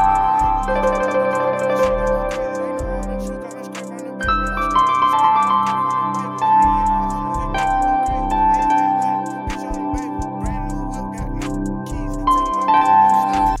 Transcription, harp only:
0.00 1.24 G5 medium
0.00 0.89 A5 medium
0.00 0.63 C6 medium
0.00 0.43 D6 medium
0.00 0.25 E6 medium
0.68 0.83 C5 medium
0.75 0.92 D5 medium
0.83 1.00 C5 medium
0.92 1.08 D5 medium
1.00 1.14 C5 medium
1.08 1.24 D5 soft
1.14 1.32 C5 soft
1.25 1.40 D5 medium
1.33 1.47 C5 medium
1.40 1.53 D5 medium
1.47 1.61 C5 soft
1.53 1.69 D5 soft
1.61 1.78 C5 medium
1.69 3.54 D5 soft
1.79 3.77 C5 medium
4.21 5.26 G6 medium
4.28 5.42 E6 medium
4.57 4.88 D6 medium
4.75 5.01 C6 medium
4.89 5.35 D6 medium
5.02 5.23 C6 medium
5.13 6.41 A5 medium
5.24 5.49 C6 medium
5.36 6.57 D6 medium
5.50 6.80 C6 medium
6.41 7.86 A5 medium
7.54 8.70 G5 medium
8.31 8.58 A5 medium
8.59 10.04 A5 soft
8.70 10.47 G5 medium
12.27 13.56 C6 medium
12.68 12.81 A5 medium
12.74 13.56 G5 medium
12.81 13.56 A5 medium

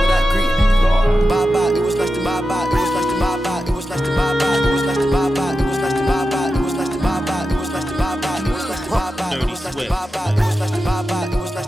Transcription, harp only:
0.00 1.08 F#2 soft
0.00 0.56 G#3 soft
0.00 1.51 A#3 soft
0.00 0.32 E4 soft
0.08 0.48 F#4 soft
0.33 0.82 E4 soft
0.58 1.08 G#3 soft
0.84 1.09 E4 soft
1.05 3.99 B1 soft
1.29 1.75 D#4 soft
1.53 3.46 A#3 soft
1.76 2.22 D#4 soft
2.00 2.40 F4 soft
2.24 2.71 D#4 soft
2.48 3.99 B3 soft
2.72 3.19 D#4 soft
2.96 3.37 F4 soft
3.20 3.68 D#4 soft
3.47 3.99 A#3 soft
3.70 3.98 D#4 soft
3.94 7.09 C#2 soft
4.21 4.70 C#4 soft
4.46 6.51 G#3 soft
4.71 5.20 C#4 soft
4.96 5.39 D#4 soft
5.21 5.73 C#4 soft
5.48 7.10 C4 soft
5.74 6.25 C#4 soft
6.00 6.44 D#4 soft
6.26 6.78 C#4 soft
6.52 7.01 G#3 soft
6.79 7.02 C#4 soft
7.00 10.27 D#2 soft
7.00 10.92 G#3 soft
7.00 10.93 A#3 soft
7.00 10.29 C#4 soft
7.05 10.29 F4 soft
10.25 11.66 G#2 soft
10.73 11.66 F4 soft
10.73 11.59 F5 soft
11.22 11.66 D#4 soft
11.22 11.66 D#5 soft

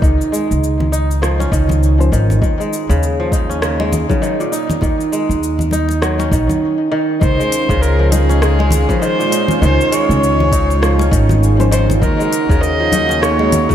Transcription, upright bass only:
0.02 0.16 C#2 loud
0.51 1.49 C#2 medium
1.52 2.08 C#2 medium
2.12 2.37 G#1 medium
2.42 2.56 D#2 loud
2.89 4.04 D#2 medium
4.82 4.96 D#2 loud
5.29 6.28 D#2 medium
6.32 6.46 A#1 medium
7.22 7.36 C#2 loud
7.69 8.84 C#2 medium
9.62 9.76 C#2 loud
10.09 11.08 C#2 medium
11.12 11.98 G#1 medium
12.02 12.16 D#2 loud
12.49 13.64 D#2 medium

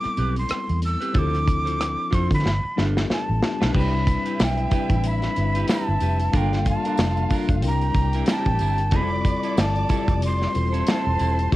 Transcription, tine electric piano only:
0.00 1.17 G3 medium
0.00 1.16 B3 medium
0.00 1.14 C4 medium
0.00 1.15 E4 medium
0.00 1.17 A4 medium
1.13 1.95 F3 medium
1.13 1.95 C4 medium
1.13 1.95 D4 medium
1.13 1.95 E4 medium
1.13 1.22 G4 medium
1.22 1.99 A4 loud
2.11 2.44 F3 medium
2.11 2.44 C4 medium
2.11 2.44 D4 medium
2.11 2.45 E4 medium
2.11 2.45 A4 medium
2.76 3.31 G3 medium
2.76 3.31 B3 medium
2.76 3.31 D4 medium
2.76 3.32 F4 medium
2.76 2.85 G4 medium
2.85 3.35 A4 medium
3.41 3.69 G3 medium
3.41 3.69 B3 medium
3.41 3.69 D4 medium
3.41 3.69 F4 medium
3.41 3.69 G4 medium
3.74 4.54 G3 loud
3.74 4.54 C4 medium
3.74 4.55 D4 medium
3.74 4.55 E4 medium
3.74 4.55 B4 loud
4.70 5.25 G3 medium
4.70 5.25 C4 medium
4.70 5.26 D4 medium
4.70 5.26 E4 medium
4.70 5.26 B4 medium
5.36 6.17 G3 medium
5.36 6.17 C4 medium
5.36 6.17 D4 medium
5.36 6.17 E4 medium
5.36 6.18 B4 medium
6.32 6.73 G3 loud
6.32 6.74 A#3 medium
6.32 6.74 D4 medium
6.32 6.74 F4 medium
6.32 6.74 A4 loud
6.84 7.22 G3 medium
6.84 7.23 A#3 medium
6.84 7.23 D4 medium
6.84 7.23 F4 medium
6.84 7.23 A4 medium
7.29 7.61 G3 medium
7.29 7.63 A#3 medium
7.29 7.62 D4 medium
7.29 7.63 F4 medium
7.29 7.63 A4 medium
7.62 8.68 G3 medium
7.62 8.69 C4 medium
7.62 8.69 D4 medium
7.62 8.69 E4 medium
7.62 8.69 A#4 medium
8.92 9.73 G3 loud
8.92 9.73 C4 medium
8.92 9.73 E4 medium
8.92 9.74 F4 medium
8.92 9.74 A4 loud
9.89 10.44 G3 medium
9.89 10.44 C4 medium
9.89 10.44 E4 medium
9.89 10.44 F4 medium
9.89 10.45 G4 medium
10.54 11.35 G3 medium
10.54 11.35 C4 medium
10.54 11.35 E4 medium
10.54 11.36 F4 medium
10.54 11.36 A4 medium
11.52 11.56 A3 loud
11.52 11.56 C4 medium
11.52 11.56 E4 medium

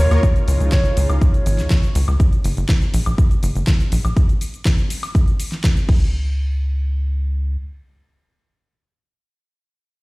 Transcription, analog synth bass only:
0.11 0.20 D#2 medium
0.48 0.57 C#2 medium
0.60 0.69 C#2 medium
0.97 1.06 C#2 loud
1.10 1.18 C#2 medium
1.46 1.60 G#1 loud
1.59 1.67 C#2 medium
1.95 2.04 C#2 loud
2.08 2.17 C#2 medium
2.44 2.54 F#1 medium
2.57 2.66 F#1 medium
2.94 3.03 A#1 loud
3.06 3.15 A#1 medium
3.43 3.52 F#1 loud
3.56 3.64 F#1 medium
3.92 4.01 A#1 loud
4.05 4.13 A#1 medium
5.89 7.57 C#2 loud

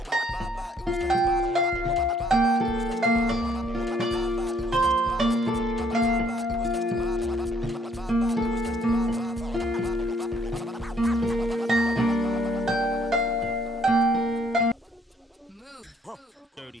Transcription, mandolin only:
0.12 1.10 A#5 loud
1.10 1.55 G5 medium
1.55 2.24 F5 medium
2.31 2.98 G5 medium
3.03 3.30 F5 medium
3.29 3.99 D5 medium
4.00 4.69 D5 medium
4.72 5.19 C5 medium
5.20 5.94 D5 medium
5.95 8.06 F5 medium
11.70 12.65 A#5 medium
12.68 13.11 G5 medium
13.12 13.83 F5 medium
13.84 14.54 G5 medium
14.55 14.72 F5 medium

